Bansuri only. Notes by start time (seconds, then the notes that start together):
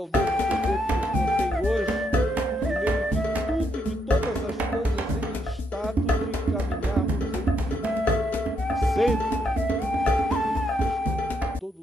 0.14 G5
0.63 A5
1.14 G5
1.53 E5
1.62 D5
2.15 C5
2.65 E5
2.70 D5
3.14 E5
7.83 E5
8.57 G5
9.08 A5
9.45 G5
9.57 E5
9.82 G5
10.31 C6
10.36 A5
10.57 G5